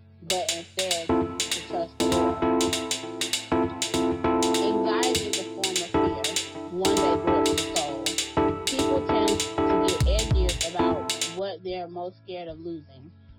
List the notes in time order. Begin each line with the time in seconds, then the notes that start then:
0.30 closed hi-hat
0.49 closed hi-hat
0.79 closed hi-hat
0.91 closed hi-hat
1.09 C4 E4 F4 A4
1.40 closed hi-hat
1.52 closed hi-hat
2.00 C4 E4 F4 A4, closed hi-hat
2.12 C4 E4 F4 A4, closed hi-hat
2.42 C4 E4 F4 A4
2.61 closed hi-hat
2.73 closed hi-hat
2.91 closed hi-hat
3.21 closed hi-hat
3.33 closed hi-hat
3.52 C4 E4 F4 A4
3.82 closed hi-hat
3.94 C4 E4 F4 A4, closed hi-hat
4.24 C4 E4 F4 A4
4.43 closed hi-hat
4.54 closed hi-hat
5.03 closed hi-hat
5.15 closed hi-hat
5.33 closed hi-hat
5.64 closed hi-hat
5.76 closed hi-hat
5.94 D4 E4 G4 A4
6.24 closed hi-hat
6.36 closed hi-hat
6.85 D4 E4 G4 A4, closed hi-hat
6.97 D4 E4 G4 A4, closed hi-hat
7.27 D4 E4 G4 A4
7.46 closed hi-hat
7.58 closed hi-hat
7.76 closed hi-hat
8.06 closed hi-hat
8.18 closed hi-hat
8.37 D4 E4 G4 A4
8.67 closed hi-hat
8.79 D4 E4 G4 A4, closed hi-hat
9.09 D4 E4 G4 A4
9.28 closed hi-hat
9.40 closed hi-hat
9.58 D4 E4 G4 A4
9.70 D4 E4 G4 A4
9.88 closed hi-hat
10.00 kick, closed hi-hat
10.19 closed hi-hat
10.31 kick
10.49 closed hi-hat
10.61 closed hi-hat
10.79 C4 E4 F4 A4
11.10 closed hi-hat
11.21 closed hi-hat